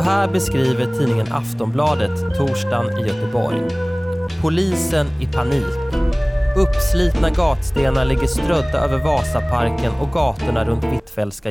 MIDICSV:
0, 0, Header, 1, 5, 480
1, 0, Start_track
1, 0, Tempo, 608519
1, 33, Time_signature, 4, 2, 24, 8
1, 8674, End_track
2, 0, Start_track
2, 0, Title_t, "Tonewheel organ"
2, 0, Program_c, 0, 16
2, 45, Note_on_c, 0, 70, 77
2, 355, Note_off_c, 0, 70, 0
2, 364, Note_on_c, 0, 70, 97
2, 962, Note_off_c, 0, 70, 0
2, 1492, Note_on_c, 0, 70, 73
2, 1802, Note_off_c, 0, 70, 0
2, 1817, Note_on_c, 0, 72, 102
2, 2407, Note_off_c, 0, 72, 0
2, 2452, Note_on_c, 0, 71, 68
2, 2762, Note_off_c, 0, 71, 0
2, 2775, Note_on_c, 0, 71, 95
2, 3366, Note_off_c, 0, 71, 0
2, 4205, Note_on_c, 0, 70, 99
2, 4651, Note_off_c, 0, 70, 0
2, 4679, Note_on_c, 0, 71, 93
2, 4822, Note_on_c, 0, 74, 85
2, 4825, Note_off_c, 0, 71, 0
2, 5604, Note_off_c, 0, 74, 0
2, 6124, Note_on_c, 0, 70, 97
2, 6570, Note_off_c, 0, 70, 0
2, 6614, Note_on_c, 0, 72, 91
2, 6753, Note_off_c, 0, 72, 0
2, 6767, Note_on_c, 0, 75, 81
2, 7537, Note_off_c, 0, 75, 0
2, 8674, End_track
3, 0, Start_track
3, 0, Title_t, "Hollow-body jazz guitar"
3, 0, Program_c, 1, 26
3, 38, Note_on_c, 1, 64, 63
3, 1384, Note_off_c, 1, 64, 0
3, 2757, Note_on_c, 1, 53, 65
3, 2769, Note_on_c, 1, 59, 69
3, 2773, Note_on_c, 1, 64, 72
3, 2894, Note_off_c, 1, 53, 0
3, 2900, Note_off_c, 1, 59, 0
3, 2902, Note_off_c, 1, 64, 0
3, 3719, Note_on_c, 1, 53, 69
3, 3726, Note_on_c, 1, 59, 72
3, 3729, Note_on_c, 1, 64, 75
3, 3854, Note_off_c, 1, 53, 0
3, 3858, Note_off_c, 1, 59, 0
3, 3860, Note_off_c, 1, 64, 0
3, 4669, Note_on_c, 1, 53, 70
3, 4673, Note_on_c, 1, 59, 68
3, 4678, Note_on_c, 1, 64, 76
3, 4809, Note_off_c, 1, 53, 0
3, 4811, Note_off_c, 1, 59, 0
3, 4814, Note_off_c, 1, 64, 0
3, 5642, Note_on_c, 1, 51, 69
3, 5648, Note_on_c, 1, 57, 64
3, 5650, Note_on_c, 1, 62, 70
3, 5776, Note_off_c, 1, 51, 0
3, 5779, Note_off_c, 1, 57, 0
3, 5780, Note_off_c, 1, 62, 0
3, 6606, Note_on_c, 1, 51, 77
3, 6612, Note_on_c, 1, 57, 89
3, 6614, Note_on_c, 1, 62, 86
3, 6738, Note_off_c, 1, 51, 0
3, 6741, Note_off_c, 1, 57, 0
3, 6742, Note_off_c, 1, 62, 0
3, 7568, Note_on_c, 1, 58, 64
3, 7574, Note_on_c, 1, 64, 64
3, 7574, Note_on_c, 1, 69, 69
3, 8165, Note_off_c, 1, 58, 0
3, 8168, Note_off_c, 1, 64, 0
3, 8168, Note_off_c, 1, 69, 0
3, 8211, Note_on_c, 1, 57, 64
3, 8219, Note_on_c, 1, 63, 66
3, 8221, Note_on_c, 1, 68, 73
3, 8498, Note_off_c, 1, 57, 0
3, 8503, Note_off_c, 1, 63, 0
3, 8504, Note_off_c, 1, 68, 0
3, 8538, Note_on_c, 1, 58, 62
3, 8539, Note_on_c, 1, 64, 74
3, 8546, Note_on_c, 1, 69, 75
3, 8674, Note_off_c, 1, 58, 0
3, 8674, Note_off_c, 1, 64, 0
3, 8674, Note_off_c, 1, 69, 0
3, 8674, End_track
4, 0, Start_track
4, 0, Title_t, "Tonewheel organ"
4, 0, Program_c, 2, 16
4, 25, Note_on_c, 2, 43, 80
4, 494, Note_off_c, 2, 43, 0
4, 505, Note_on_c, 2, 45, 76
4, 974, Note_off_c, 2, 45, 0
4, 990, Note_on_c, 2, 46, 80
4, 1456, Note_off_c, 2, 46, 0
4, 1463, Note_on_c, 2, 41, 88
4, 1933, Note_off_c, 2, 41, 0
4, 1942, Note_on_c, 2, 43, 81
4, 2412, Note_off_c, 2, 43, 0
4, 2419, Note_on_c, 2, 45, 79
4, 2890, Note_off_c, 2, 45, 0
4, 2901, Note_on_c, 2, 41, 84
4, 3371, Note_off_c, 2, 41, 0
4, 3380, Note_on_c, 2, 40, 88
4, 3851, Note_off_c, 2, 40, 0
4, 3857, Note_on_c, 2, 38, 84
4, 4329, Note_off_c, 2, 38, 0
4, 4335, Note_on_c, 2, 36, 80
4, 4808, Note_off_c, 2, 36, 0
4, 4825, Note_on_c, 2, 35, 80
4, 5293, Note_off_c, 2, 35, 0
4, 5301, Note_on_c, 2, 31, 92
4, 5771, Note_off_c, 2, 31, 0
4, 5778, Note_on_c, 2, 29, 85
4, 6249, Note_off_c, 2, 29, 0
4, 6262, Note_on_c, 2, 36, 85
4, 6731, Note_off_c, 2, 36, 0
4, 6740, Note_on_c, 2, 38, 83
4, 7210, Note_off_c, 2, 38, 0
4, 7224, Note_on_c, 2, 39, 90
4, 7693, Note_off_c, 2, 39, 0
4, 7703, Note_on_c, 2, 36, 90
4, 8014, Note_off_c, 2, 36, 0
4, 8043, Note_on_c, 2, 36, 36
4, 8117, Note_off_c, 2, 36, 0
4, 8184, Note_on_c, 2, 38, 84
4, 8654, Note_off_c, 2, 38, 0
4, 8674, End_track
5, 0, Start_track
5, 0, Title_t, "Drums"
5, 34, Note_on_c, 9, 38, 34
5, 36, Note_on_c, 9, 51, 57
5, 113, Note_off_c, 9, 38, 0
5, 115, Note_off_c, 9, 51, 0
5, 361, Note_on_c, 9, 36, 56
5, 440, Note_off_c, 9, 36, 0
5, 510, Note_on_c, 9, 44, 53
5, 510, Note_on_c, 9, 51, 59
5, 589, Note_off_c, 9, 44, 0
5, 589, Note_off_c, 9, 51, 0
5, 839, Note_on_c, 9, 38, 38
5, 841, Note_on_c, 9, 51, 44
5, 918, Note_off_c, 9, 38, 0
5, 920, Note_off_c, 9, 51, 0
5, 991, Note_on_c, 9, 51, 59
5, 1070, Note_off_c, 9, 51, 0
5, 1470, Note_on_c, 9, 44, 60
5, 1470, Note_on_c, 9, 51, 62
5, 1549, Note_off_c, 9, 44, 0
5, 1549, Note_off_c, 9, 51, 0
5, 1801, Note_on_c, 9, 36, 61
5, 1880, Note_off_c, 9, 36, 0
5, 1950, Note_on_c, 9, 51, 55
5, 2029, Note_off_c, 9, 51, 0
5, 2431, Note_on_c, 9, 44, 52
5, 2431, Note_on_c, 9, 51, 59
5, 2510, Note_off_c, 9, 44, 0
5, 2510, Note_off_c, 9, 51, 0
5, 2913, Note_on_c, 9, 51, 63
5, 2992, Note_off_c, 9, 51, 0
5, 3388, Note_on_c, 9, 44, 52
5, 3388, Note_on_c, 9, 51, 69
5, 3467, Note_off_c, 9, 44, 0
5, 3467, Note_off_c, 9, 51, 0
5, 3720, Note_on_c, 9, 51, 45
5, 3799, Note_off_c, 9, 51, 0
5, 3867, Note_on_c, 9, 51, 55
5, 3946, Note_off_c, 9, 51, 0
5, 4200, Note_on_c, 9, 51, 49
5, 4278, Note_off_c, 9, 51, 0
5, 4351, Note_on_c, 9, 44, 54
5, 4351, Note_on_c, 9, 51, 66
5, 4430, Note_off_c, 9, 44, 0
5, 4430, Note_off_c, 9, 51, 0
5, 4676, Note_on_c, 9, 51, 39
5, 4755, Note_off_c, 9, 51, 0
5, 4831, Note_on_c, 9, 51, 62
5, 4910, Note_off_c, 9, 51, 0
5, 5310, Note_on_c, 9, 44, 52
5, 5310, Note_on_c, 9, 51, 69
5, 5389, Note_off_c, 9, 44, 0
5, 5389, Note_off_c, 9, 51, 0
5, 5636, Note_on_c, 9, 38, 52
5, 5637, Note_on_c, 9, 51, 46
5, 5715, Note_off_c, 9, 38, 0
5, 5716, Note_off_c, 9, 51, 0
5, 5790, Note_on_c, 9, 51, 59
5, 5869, Note_off_c, 9, 51, 0
5, 6120, Note_on_c, 9, 38, 44
5, 6199, Note_off_c, 9, 38, 0
5, 6269, Note_on_c, 9, 44, 52
5, 6269, Note_on_c, 9, 51, 64
5, 6348, Note_off_c, 9, 44, 0
5, 6348, Note_off_c, 9, 51, 0
5, 6436, Note_on_c, 9, 38, 26
5, 6515, Note_off_c, 9, 38, 0
5, 6590, Note_on_c, 9, 38, 41
5, 6669, Note_off_c, 9, 38, 0
5, 6751, Note_on_c, 9, 51, 62
5, 6830, Note_off_c, 9, 51, 0
5, 7234, Note_on_c, 9, 44, 62
5, 7234, Note_on_c, 9, 51, 71
5, 7313, Note_off_c, 9, 44, 0
5, 7313, Note_off_c, 9, 51, 0
5, 7714, Note_on_c, 9, 38, 34
5, 7716, Note_on_c, 9, 51, 63
5, 7793, Note_off_c, 9, 38, 0
5, 7795, Note_off_c, 9, 51, 0
5, 8046, Note_on_c, 9, 36, 57
5, 8124, Note_off_c, 9, 36, 0
5, 8197, Note_on_c, 9, 44, 43
5, 8197, Note_on_c, 9, 51, 60
5, 8276, Note_off_c, 9, 44, 0
5, 8276, Note_off_c, 9, 51, 0
5, 8674, End_track
0, 0, End_of_file